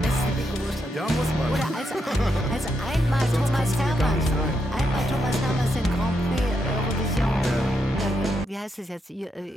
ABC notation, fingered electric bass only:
X:1
M:4/4
L:1/16
Q:1/4=57
K:Cm
V:1 name="Fingered electric bass" clef=bass
C,,, C,,,2 z E,,,2 z2 G,,, C,,, C,,, B,,,4 E,,,- | E,,, C,,, C,,,3 C,,, F,,,2 G,,, C,,, F,,, C,,,3 G,,,2 |]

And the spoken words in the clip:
westlichen Großstadt. Ja, muss man. Oder als, als einmal Thomas ja Hermanns, einmal Thomas Hermanns den Grand Prix Eurovision, Ja. äh, wie heißt es jetzt, äh,